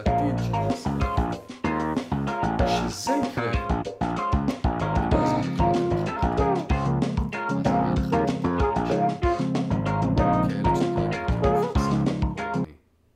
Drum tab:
CC |----------------|----------------|x---------------|----------------|
HH |x-xx--xxxxxx--xx|xxxx-xxxxxxx-xxx|-xxxxxxxx-oxxxxx|x-xxxxxxx-oxxxxx|
SD |----o----o--o---|----o----o--o---|----o----o--o---|----o----o-oo---|
BD |o-----oo--------|o-----oo---o-o-o|o--o---oo-o--o--|--o---o---o-----|

CC |----------------|
HH |xxxxxxxxx-oxx-xx|
SD |----o----o-oo---|
BD |o--o---oo-o--o--|